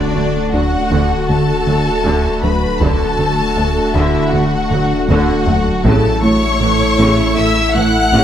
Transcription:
Already playing: D1 D3 A3 D4 F#4 A4 D5
0.14 D2 D3 A3
0.52 D2 F#3 D4 F#4 F#5
0.91 D2 D3
1.29 D2 D3 A3 A4 A5
1.67 D2 D3 F#3 A3
2.05 D2 D3
2.43 D2 F#3 A3 B4 B5
2.80 D1 D2 D3 A3 D4 F#4 A4 A5, taiko
3.18 D2 D3 A3
3.57 D2 F#3 D4
3.95 D2 D3 E4 E5
4.33 D2 D3 A3 F#4 F#5
4.71 D2 D3 F#3 A3, taiko low-mid
5.09 D2 D3 F#4 F#5, taiko low-mid
5.47 D2 F#3 A3, taiko low
5.83 A1 A2 C#3 A3 E4 A4 A5, taiko
6.22 A1 A2 A3 E4 C#5 C#6
6.60 A1 A2 E3 A4
6.99 A1 A2 C#3 A3
7.37 A1 A2 A3 E4 E5 E6
7.74 A1 A2 E3 A3 E4 F#5 F#6
8.13 A1 A2 C#3 A3

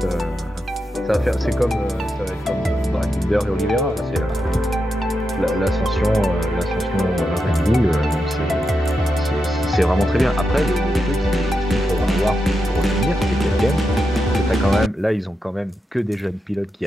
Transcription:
Already playing: G1 G3 B3 D4 F#4 B4
0.01 closed hi-hat
0.11 closed hi-hat
0.20 A5, closed hi-hat
0.39 closed hi-hat
0.57 closed hi-hat
0.68 G5
0.76 closed hi-hat
0.94 G3 D4 F#4 B4, closed hi-hat
1.13 C2 C3 D3 A3 E4 D5, closed hi-hat
1.33 closed hi-hat
1.41 C3 A3 E4 D5
1.52 closed hi-hat
1.62 closed hi-hat
1.71 G5, closed hi-hat
1.90 closed hi-hat
2.00 A5
2.08 closed hi-hat
2.27 closed hi-hat
2.45 C3 A3 E4 D5 E5, closed hi-hat
2.64 C2 C3 A3 E4 D5 E5, closed hi-hat
2.84 closed hi-hat
2.92 C3 A3 E4 D5
3.03 closed hi-hat
3.13 closed hi-hat
3.22 closed hi-hat
3.41 closed hi-hat, swell
3.60 closed hi-hat
3.69 G5
3.78 closed hi-hat
3.96 C3 A3 E4 D5, closed hi-hat
4.15 A1 C3 A3 G4 A4 B4 C5 G5, closed hi-hat
4.35 closed hi-hat
4.43 A1 A3 C4 G4 A4 B4 C5 G5 B5
4.54 closed hi-hat
4.64 closed hi-hat
4.72 G5, closed hi-hat
4.91 closed hi-hat
5.02 A5
5.10 closed hi-hat
5.29 closed hi-hat
5.47 A3 G4 B4 C5, closed hi-hat
5.66 A1 A3 G4 A4 B4 C5 G5, closed hi-hat
5.86 C6, closed hi-hat
5.94 A1 A3 G4 A4 B4 C5 G5 B5
5.98 C4
6.05 closed hi-hat
6.15 closed hi-hat
6.24 A5, closed hi-hat
6.43 closed hi-hat
6.61 closed hi-hat
6.71 G5
6.80 closed hi-hat
6.98 A3 G4 B4 C5, closed hi-hat
7.17 D2 D3 E3 C4 D4 F#4 A4 C5 E5 F#5, closed hi-hat
7.37 closed hi-hat
7.45 D2 D3 C4 D4 F#4 A4 C5 E5 F#5
7.55 closed hi-hat
7.66 closed hi-hat
7.74 F#5, closed hi-hat
7.93 closed hi-hat
8.03 A5
8.12 closed hi-hat
8.31 closed hi-hat
8.49 D3 C4 F#4 E5, closed hi-hat
8.68 D2 D3 C4 D4 F#4 A4 C5 E5 F#5, closed hi-hat
8.88 closed hi-hat
8.96 D2 D3 C4 D4 F#4 A4 C5 E5 F#5
9.00 E5
9.06 closed hi-hat
9.17 closed hi-hat
9.25 closed hi-hat
9.44 closed hi-hat
9.63 closed hi-hat
9.73 D2 D4 A4 C5 E5 F#5 A5
9.82 closed hi-hat
10.00 D3 C4 F#4 E5, closed hi-hat
10.19 G1 G3 B3 D4 F#4 G4 B4 F#5 A5, snare, closed hi-hat, riser
10.39 closed hi-hat
10.46 G1 G3 D4 G4 B4 F#5 A5
10.50 B4
10.57 snare, closed hi-hat
10.68 closed hi-hat
10.76 G5, closed hi-hat
10.94 G1 G3 D4 F#4 G4 B4 F#5 A5, snare, closed hi-hat
11.14 closed hi-hat
11.22 G1 G3 D4 G4 B4 F#5 A5
11.26 B4
11.33 snare, closed hi-hat
11.52 G5, closed hi-hat
11.69 G1 G3 D4 F#4 G4 B4 F#5 A5, snare, closed hi-hat
11.89 closed hi-hat
11.97 G1 G3 D4 G4 B4 F#5 A5
12.08 snare, closed hi-hat
12.18 closed hi-hat
12.27 G5, closed hi-hat
12.45 G1 G3 D4 F#4 G4 B4 F#5 A5, snare, closed hi-hat
12.65 closed hi-hat
12.73 G1 G3 D4 G4 B4 F#5 A5
12.84 snare, closed hi-hat
13.02 G5, closed hi-hat
13.21 C2 D3 G3 A3 D4 E4 F#4 G4 B4 F#5 G5 A5, snare, closed hi-hat
13.40 snare, closed hi-hat
13.48 C2 G3 D4 F#4 G4 B4 F#5 A5
13.53 B4
13.58 C2 G3 D4 G4 B4 F#5 G5 A5, snare, closed hi-hat
13.70 closed hi-hat
13.78 snare, closed hi-hat
13.86 C2 G3 D4 F#4 G4 B4 F#5 A5
13.90 B4
13.96 C2 G3 D4 F#4 G4 B4 F#5 G5 A5, snare, closed hi-hat
14.16 snare, closed hi-hat
14.24 C2 G3 D4 F#4 G4 B4 F#5 A5
14.34 C2 G3 D4 F#4 G4 B4 F#5 G5 A5, snare, closed hi-hat
14.54 snare, closed hi-hat
14.62 C2 G3 D4 F#4 G4 B4 F#5 A5
14.72 C2 G3 D4 F#4 G4 B4 F#5 G5 A5, snare, closed hi-hat
14.83 snare

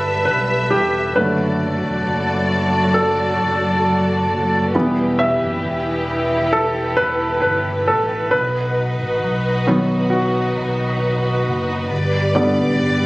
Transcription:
Already playing: G1 G3 G4 A4 B4 D5 E5
0.25 B1 B4
0.70 E1 G4
1.16 F#1 D3 F#3 A3 F#4 A4 B4 D5
1.84 E1
2.06 F#1
2.94 A4
3.41 F#1
4.30 F#1
4.74 E1 E3 G3 B3 E4 G4 B4
5.19 E5
5.42 F#1
5.64 E1
6.53 A4
6.97 E1 B4
7.42 G1 B4
7.88 A1 A4
8.31 B1 D#4 F#4 B4
9.00 A1
9.22 B1
9.67 D#3 F#3 B3
10.10 F#4
10.57 B1
11.46 F#1
11.90 G1 G3 G4 D5
12.35 D3 G3 B3 D5
12.58 A1
12.80 G1

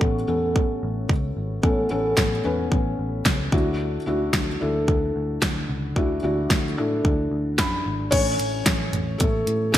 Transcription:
Already playing: A2 B3 C#4 A4
0.01 A1, kick
0.27 E2 B3 C#4 A4
0.56 A1, kick
0.83 A1
1.09 C#2, kick
1.37 G#1
1.63 A1 A2 B3 C#4 A4, kick
1.90 A1 B3 C#4 A4
2.17 A1, kick, snare
2.44 E2 B3 C#4 B4
2.72 A1, kick
2.99 A1
3.25 C#2, kick, snare
3.52 D2 D3 D4 E4 F#4, kick
4.06 D2 D4 E4 F#4
4.33 D2, kick, snare
4.60 D2 D4 E4 A4
4.88 D2, kick
5.16 D2
5.42 D2, kick, snare
5.69 C#2 D3
5.96 D2 D4 E4 F#4, kick
6.23 D2 D4 E4 F#4
6.50 D2, kick, snare
6.77 A2 D4 E4 A4
7.05 D2, kick
7.31 D2
7.58 F#2 B5, kick, snare
7.86 G#1
8.11 A1 E3 A3 C#4 C#5, kick, closed hi-hat, crash
8.39 A1, closed hi-hat
8.66 A1, kick, snare, closed hi-hat
8.93 A1, closed hi-hat, floor tom
9.18 A1 A3 A4, kick, closed hi-hat
9.47 A2, closed hi-hat
9.72 A1 G#4, kick

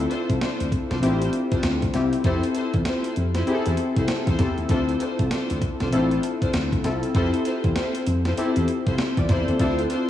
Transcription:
Already playing: C4 E4 F4 A4
0.10 D4 F4 A4 C5, closed hi-hat
0.30 C2, kick, closed hi-hat
0.41 D4 F4 A4 C5, snare, closed hi-hat
0.60 D2, closed hi-hat
0.72 kick, closed hi-hat
0.90 C2 D4 F4 A4 C5, snare, closed hi-hat
1.02 A1 C4 D4 E4 F4 G4 A4 C5, closed hi-hat
1.22 closed hi-hat
1.33 closed hi-hat
1.51 D4 F4 A4 C5, kick, closed hi-hat
1.63 D2, snare, closed hi-hat
1.82 kick, closed hi-hat
1.94 C2 C4 E4 F4 G4, snare, closed hi-hat
2.13 closed hi-hat
2.24 F2 C4 E4 F4 G4 A4 C5, kick, closed hi-hat
2.43 closed hi-hat
2.55 E4 F4 A4 C5, closed hi-hat
2.74 E2, kick, closed hi-hat
2.85 E4 F4 A4 C5, snare, closed hi-hat
3.04 closed hi-hat
3.16 F2, closed hi-hat
3.35 E4 F4 A4 C5, snare, closed hi-hat
3.47 C4 E4 F4 G4 G#4 A4 C5, muted slap bass stroke, closed hi-hat
3.55 A4
3.66 E2, closed hi-hat
3.77 closed hi-hat
3.96 C2 E4 F4 A4 C5, kick, closed hi-hat
4.08 snare, closed hi-hat
4.27 E2 E4 F4 A4 C5, kick, closed hi-hat
4.39 E2 C4 E4 G4 A4, kick, snare, closed hi-hat
4.58 D#2, closed hi-hat
4.69 D2 C4 D4 E4 F4 A4 C5, kick, closed hi-hat
4.89 closed hi-hat
5.00 D4 F4 A4 C5, closed hi-hat
5.19 C2, kick, closed hi-hat
5.31 D4 F4 A4 C5, snare, closed hi-hat
5.50 D2, closed hi-hat
5.62 kick, closed hi-hat
5.80 C2 D4 F4 A4 C5, snare, closed hi-hat
5.92 A1 C4 D4 E4 F4 A4 C5, closed hi-hat
6.11 closed hi-hat
6.23 closed hi-hat
6.42 D4 F4 A4 C5, kick, closed hi-hat
6.53 D2, snare, closed hi-hat
6.72 kick, closed hi-hat
6.84 C2 C4 E4 F4 A4, snare, closed hi-hat
7.03 closed hi-hat
7.15 F2 C4 E4 F4 G4 A4 C5, kick, closed hi-hat
7.34 closed hi-hat
7.45 E4 F4 A4 C5, closed hi-hat
7.64 E2, kick, closed hi-hat
7.75 E4 F4 A4 C5, snare, closed hi-hat
7.95 closed hi-hat
8.07 F2, closed hi-hat
8.25 E4 F4 A4 C5, snare, closed hi-hat
8.37 C4 E4 F4 G4 A4 C5, muted slap bass stroke, closed hi-hat
8.56 E2, closed hi-hat
8.68 closed hi-hat
8.87 C2 E4 F4 A4 C5, kick, closed hi-hat
8.98 snare, closed hi-hat
9.17 E2 F4 D5, kick, closed hi-hat
9.29 E2 E4 F4 A4 C5, kick, snare, closed hi-hat
9.48 D#2 C4 A4, closed hi-hat
9.59 D2 C4 D4 E4 F4 A4 C5, kick, closed hi-hat
9.79 closed hi-hat
9.90 D4 F4 A4 C5, closed hi-hat

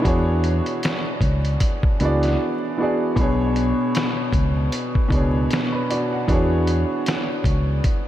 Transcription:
0.01 E3 B3 D4 F#4
0.05 E2 G#4 C#5, kick, closed hi-hat
0.44 closed hi-hat
0.66 closed hi-hat
0.83 finger snap, snare, closed hi-hat
1.21 C#2, kick, closed hi-hat
1.45 closed hi-hat
1.60 kick, closed hi-hat
1.83 kick
1.99 C#2 E3 B3 D4 F#4, closed hi-hat
2.03 G#4 D5
2.23 snare, closed hi-hat
2.76 E3 B3 D4
2.81 F#4 G#4 D5
3.16 B1 B2 B3 D4, kick, closed hi-hat
3.20 G#4 C#5
3.56 closed hi-hat
3.95 finger snap, snare, closed hi-hat
4.33 C#2, kick, closed hi-hat
4.72 closed hi-hat
4.95 kick
5.08 C#2 B2 B3 D4, kick, closed hi-hat
5.13 G#4 C#5
5.51 finger snap, snare, closed hi-hat
5.72 D4 B4
5.90 F#4 D5, closed hi-hat
6.12 F#5
6.26 E2 E3 B3 D4 F#4, kick, closed hi-hat
6.31 G#4 C#5
6.67 closed hi-hat
7.06 finger snap, snare, closed hi-hat
7.44 C#2, kick, closed hi-hat
7.84 kick, closed hi-hat

